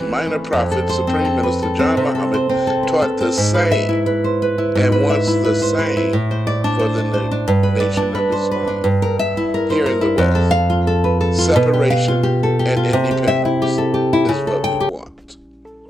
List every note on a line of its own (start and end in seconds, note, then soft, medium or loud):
0.00 0.53 E3 soft
0.00 0.53 C4 soft
0.27 0.53 A3 soft
0.53 1.93 F2 medium
0.71 1.24 A4 medium
0.89 1.19 C5 medium
1.07 1.78 C4 medium
1.25 1.61 A4 soft
1.43 2.33 B4 soft
1.63 2.14 A4 medium
1.79 2.48 C4 medium
1.97 3.02 C3 medium
2.15 2.66 A4 medium
2.34 2.83 C5 medium
2.49 3.20 C4 medium
2.67 3.01 A4 medium
2.83 3.36 B4 soft
3.02 3.37 A4 medium
3.21 3.37 C4 medium
3.38 4.72 G#2 medium
3.54 4.05 B4 medium
3.72 4.00 E5 medium
3.89 4.57 E4 medium
4.06 4.41 B4 medium
4.24 5.09 C5 soft
4.42 4.91 B4 medium
4.58 5.26 E4 medium
4.75 6.11 G#2 medium
4.92 5.43 B4 medium
5.10 5.61 E5 medium
5.27 5.96 E4 medium
5.45 5.78 B4 medium
5.62 6.14 C5 soft
5.79 6.14 B4 medium
5.97 6.14 E4 medium
6.13 7.44 A2 medium
6.31 6.78 C5 medium
6.47 6.74 D5 medium
6.64 7.30 D4 medium
6.79 7.12 C5 medium
6.98 7.49 D5 medium
7.14 7.48 C5 medium
7.31 7.49 D4 medium
7.48 8.81 G2 medium
7.63 8.13 B4 medium
7.80 8.09 D5 medium
7.97 8.66 D4 medium
8.15 8.50 B4 medium
8.32 8.84 C5 medium
8.51 8.85 B4 medium
8.68 8.85 D4 medium
8.84 10.14 G2 medium
9.02 9.19 A#4 medium
9.19 9.46 E5 medium
9.37 10.00 E4 medium
9.54 9.85 A#4 medium
9.70 10.19 C5 medium
9.86 10.19 A#4 medium
10.01 10.19 E4 medium
10.18 11.53 F2 medium
10.35 10.86 A4 medium
10.51 10.80 F5 loud
10.70 11.37 F4 medium
10.87 11.19 A4 medium
11.04 11.57 B4 medium
11.21 11.56 A4 medium
11.38 11.56 F4 medium
11.56 12.89 B2 medium
11.74 12.22 G4 medium
11.90 12.18 F5 medium
12.08 12.75 F4 medium
12.23 12.58 G4 medium
12.43 12.94 A4 medium
12.59 12.94 G4 medium
12.77 12.94 F4 medium
12.93 14.27 C3 loud
13.11 13.61 G4 medium
13.28 13.45 E5 medium
13.45 14.12 E4 medium
13.62 13.93 G4 medium
13.78 14.30 A4 medium
13.94 14.30 G4 medium
14.13 14.31 E4 medium
14.29 14.89 C#3 medium
14.47 14.89 A4 medium
14.64 14.89 G5 medium
14.80 14.89 G4 medium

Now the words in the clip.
minor prophet, Supreme Minister John Muhammad, taught the same and wants the same for the nation of Islam here in the West separation and independence, is what we want.